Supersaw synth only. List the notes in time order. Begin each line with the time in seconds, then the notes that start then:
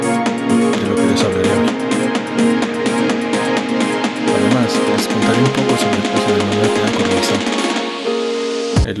Already playing: A#3 C#4 F4 G#4 C#5
0.26 A#3 C#4 F4 G#4 A#4
0.61 A#3 C#4 F4 G#4 C#5
0.73 A#3 C#4 F4 G#4 D#5
0.97 A#3 C#4 F4 G#4 C#5
1.20 A#3 C4 D#4 G#4 A#4
1.44 A#3 C4 D#4 G#4 A#4
1.79 A#3 C4 D#4 G#4 C5
2.15 A#3 C4 D#4 G#4 A#4
2.62 A#3 C4 D#4 G#4
2.98 A#3 C4 D#4 G#4 A#4
3.09 A#3 C4 D#4 G#4 A#4
3.33 A#3 C4 D#4 G#4 A#4
3.68 A#3 C4 D#4 G#4 C5
4.04 A#3 C4 D#4 G#4 A#4
4.51 A#3 C4 D#4 G#4 A#4
4.87 A#3 C4 D#4 G#4 A#4
4.98 G#3 C4 F4 G#4 C5
5.22 G#3 C4 F4 G#4 A#4
5.57 G#3 C4 F4 G#4 D#5
5.93 G#3 C4 F4 G#4 C5
6.40 G#3 C4 F4 G#4 A#4
6.75 G#3 C4 F4 G#4 C5
7.11 A#3 C#4 F4 G#4 A#4
7.46 A#3 C#4 F4 G#4 C#5
8.76 A#3 C4 D#4 G#4 A#4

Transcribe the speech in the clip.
de lo que les hablaré hoy. Además, les contaré un poco sobre el caso de Manuel Blanco Romasanta, el